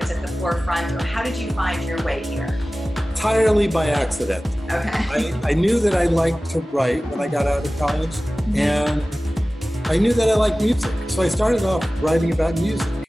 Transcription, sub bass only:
0.27 C#2
0.64 C#2
0.76 C#2
1.25 C#2
1.74 C#2
2.24 C#2
2.61 C#2
2.73 C#2
3.22 C#2
3.71 C#2
4.20 C#2
4.58 C#2
4.70 C#2
5.19 C#2
5.68 C#2
6.17 C#2
7.65 C#2
8.14 C#2
8.51 C#2
8.63 C#2
9.12 C#2
9.61 C#2
10.11 C#2
10.48 C#2
10.60 C#2
11.09 C#2
11.58 C#2
12.07 C#2
12.45 C#2
12.56 C#2

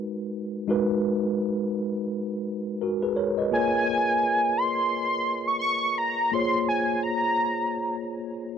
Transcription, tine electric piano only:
Already playing: G#3 D#4 F#4 A#4 B4
0.68 G#3 D#4 F#4 A#4 B4
2.82 F#4 A#4
3.02 G#4 B4
3.16 A#4 C#5
3.38 B4 D#5
3.51 A#3 F4 G#4 A#4 C#5
6.32 A#3 F4 G#4 C5 C#5

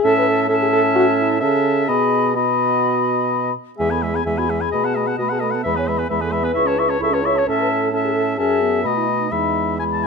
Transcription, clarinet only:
0.04 C#4
0.49 C#4
1.41 C#4
1.89 B3
2.35 B3
3.78 G#3
3.91 B3
4.03 G#3
4.14 B3
4.26 G#3
4.37 B3
4.49 G#3
4.61 B3
4.72 A3
4.84 B3
4.96 A3
5.07 B3
5.19 A3
5.31 B3
5.42 A3
5.54 B3
5.66 G#3
5.77 B3
5.88 G#3
5.98 B3
6.09 G#3
6.21 B3
6.32 G#3
6.42 B3
6.54 E4
6.65 C#4
6.77 E4
6.88 C#4
7.00 E4
7.11 C#4
7.23 E4
7.35 C#4
7.46 C#4
7.92 C#4
8.39 C#4
8.61 B3
8.84 A3
9.31 G#3
9.80 G#3

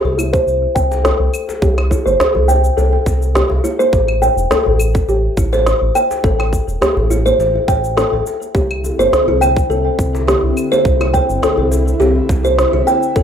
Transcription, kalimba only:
0.18 E4
0.33 C5
0.75 G5
1.04 A4
1.62 G4
1.91 E4
2.06 C5
2.48 G5
2.77 A4
3.35 G4
3.64 E4
3.79 C5
4.22 G5
4.51 A4
5.09 G4
5.37 E4
5.53 C5
5.95 G5
6.24 A4
6.82 G4
7.10 E4
7.26 C5
7.68 G5
7.97 A4
8.55 G4
8.99 C5
9.28 E4
9.41 G5
9.70 A4
10.28 G4
10.72 C5
11.01 E4
11.14 G5
11.43 A4
12.00 G4
12.45 C5
12.73 E4
12.87 G5
13.16 A4

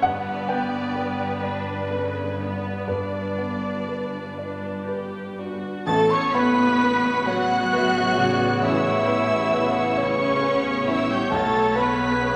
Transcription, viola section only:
0.03 B3 B4
1.42 D4
1.89 C#3
2.38 B3
2.88 D4 D5
4.38 D4
4.88 G4
5.39 F#4
5.88 A4
6.12 C#5
6.36 B4
7.28 F#4
8.64 E4
10.00 C#4
10.88 E4
11.11 G4
11.34 A4
11.77 B4

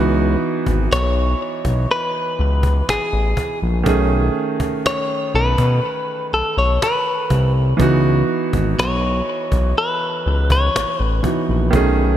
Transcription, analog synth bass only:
Already playing: C#2
0.67 G#1
0.92 B1
1.65 B1
2.39 C#2
2.88 A1
3.13 A1
3.62 A#1
3.86 B1
5.34 B1
5.58 B2
6.33 B1
6.57 B1
7.31 C2
7.80 C#2
8.54 G#1
8.79 B1
9.52 B1
10.26 C#2
10.75 A1
11.00 A1
11.49 A#1
11.73 B1

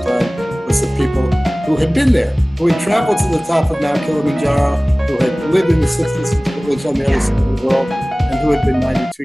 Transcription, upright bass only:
0.70 C#2
1.14 C#2
1.77 C#2
3.20 C#2
4.45 B1
4.58 C#2
5.70 B1
6.95 F#1
7.08 G#1
8.20 F#1
8.63 F#1

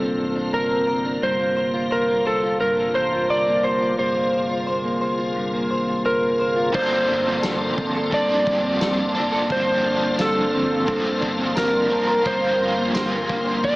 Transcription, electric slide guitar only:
Already playing: A4
0.54 A#4
1.23 C5
1.92 A#4
2.27 A4
2.61 A#4
2.95 C5
3.30 D5
3.64 C5
3.99 C5
6.06 A#4
6.75 C5
8.14 D5
9.52 C5
10.21 A4
11.58 A#4
12.27 C5
13.65 D5

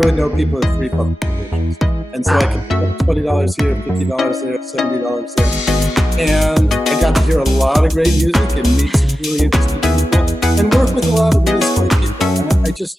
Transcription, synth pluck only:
0.03 B3 E4 G#4
0.62 G#3 E4 D#5
1.22 G#3 E4 D#5
1.81 G#3 E4 D#5
2.40 G#3 E4 F#5
2.70 A3 F#4 E5
3.59 A3 F#4 E5
4.19 C#4 E4 D#5
4.78 C#4 E4 D#5
5.38 B3 F#4 G#4 D#5
5.67 B3 F#4 G#4 D#5
5.97 B3 F#4 G#4 D#5
6.71 B3 F#4 G#4 D#5
6.86 B3 F#4 G#4 D#5
8.34 B3 E4 G#4 C#5
9.53 B3 E4 G#4 C#5
9.83 B3 E4 G#4 E5
10.12 B3 E4 G#4 D#5
10.42 B3 E4 G#4 F#5
10.72 B3 E4 G#4 D#5
11.46 B3 E4 G#4 D#5
11.61 B3 E4 G#4 C#5
12.21 C#4 F#4 A4 E5

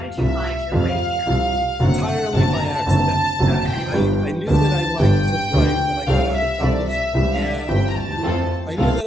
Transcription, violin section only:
0.20 E5
0.75 F5
1.83 F#5
2.36 A5
2.54 A#5
2.62 A5
3.68 G5
4.49 A5
5.02 G5
6.07 F5
6.34 E5
6.62 D5
6.88 E5
7.33 F5
7.42 E5
7.51 D5
7.60 E5
7.69 G5
7.90 A#5
7.96 A5
8.78 F5

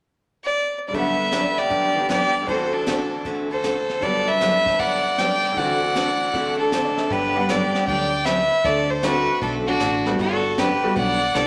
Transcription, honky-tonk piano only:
0.88 G2 D3
0.93 A3 B3
0.99 F#5
1.95 E3 B3 D4 G4
2.42 D2 D3
2.48 E3 C4
2.53 F#4
4.00 G2 D3 F#3 B3
4.06 A4
5.52 D2 D3
5.57 E3 C4
5.62 F#4
6.33 D3 A3 E4
6.60 A4
6.72 C5
6.85 D5
6.97 E5
7.36 G3 B3 D4 F#5
9.03 A3 C4 D4 F#4
10.06 G3 A3 B3 F#4
10.83 G3 A3 B3 F#4

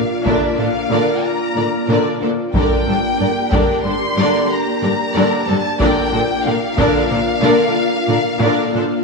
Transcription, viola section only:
0.25 D3 D4
0.59 D3 D4
0.91 D3 D4
1.56 D3 D4
1.89 D3 D4
2.20 D3 D4
2.54 D3 D4
2.87 D3 D4
3.20 D3 D4
3.52 D3 D4
3.84 D3 D4
4.17 D3 D4
4.82 D3 D4
5.15 D3 D4
5.48 D3 D4
5.80 D3 D4
6.12 D3 D4
6.45 D3 D4
6.78 D3 D4
7.10 D3 D4
7.42 D3 D4
8.08 D3 D4
8.41 D3 D4
8.74 D3 D4

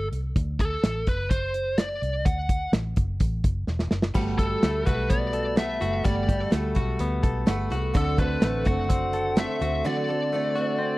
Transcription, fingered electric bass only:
0.12 C2
0.36 D2
0.83 A1
1.08 F#1
2.02 C2
2.25 D2
2.72 A1
2.97 F#1
3.20 A1
3.44 F#1
3.68 E1
3.91 F#1
4.15 G1
4.63 D2
4.87 B1
5.82 F#1
6.05 G1
6.53 D2
6.76 B1
7.00 D2
7.24 B1
7.47 G1
7.71 C2
7.95 D2
8.43 A1
8.66 F#1
9.61 D2

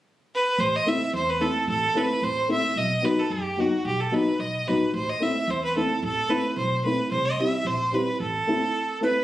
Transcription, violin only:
0.35 B4
0.59 C5
0.76 D#5
0.88 E5
1.15 C5
1.30 B4
1.41 A4
1.69 A4
1.97 B4
2.23 C5
2.51 E5
2.78 D#5
3.05 B4
3.19 A4
3.32 G4
3.60 F#4
3.86 G4
4.00 A4
4.14 B4
4.40 D#5
4.68 B4
4.95 C5
5.09 D#5
5.22 E5
5.50 C5
5.64 B4
5.77 A4
6.04 A4
6.30 B4
6.57 C5
6.84 B4
7.11 C5
7.25 D#5
7.40 E5
7.66 C5
7.94 B4
8.20 A4
9.05 B4

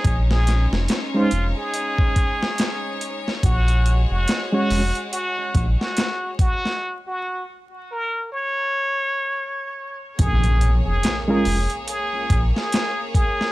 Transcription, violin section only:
Already playing: G#3 C#4 D#4
0.05 C#5
3.44 G#3 F#4
10.17 A#3 G#4 C#5

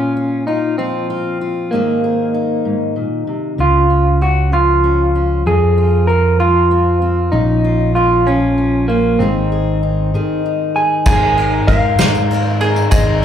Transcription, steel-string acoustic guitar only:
Already playing: A#2 F4
0.17 F4
0.48 F4
0.78 F3 F4
1.10 F4
1.41 F4
1.72 G#2 D#3 C4 D#4 G#4
2.04 G#4
2.34 D#4
2.65 G#2
2.96 A#2
3.27 C3
3.58 C#3 C#4
3.90 C#4
4.21 C#4
4.52 F3 C#4
4.84 C#4
5.15 C#4
5.46 F2 C4
5.78 F4
6.10 C4
6.40 F3 C4
6.71 C4
7.02 C4
7.32 A#2 C#4
7.64 F4
7.96 C#4
8.26 F3 F4
8.58 C#4
8.89 F4
9.19 G#2 D#3 C4 D#4 G#4
9.52 G#4
9.83 D#4
10.14 D#3 G#4
10.46 D#4
10.76 G#4

